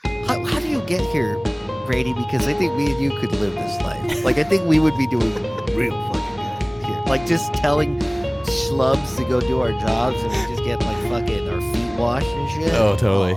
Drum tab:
HH |x-x-x-x-|x-x-x-x-|x-x-x-x-|x-x-x-x-|
SD |--o---o-|--o---o-|--o---o-|--o---o-|
BD |o-o-o-o-|o-o-o-o-|o-o-o-o-|o-o-o-o-|

HH |x-x-x-x-|x-x-x-x-|x-x-x-x-|
SD |--o---o-|--o---o-|--o---o-|
BD |o-o-o-o-|o-o-o-o-|o-o-o-o-|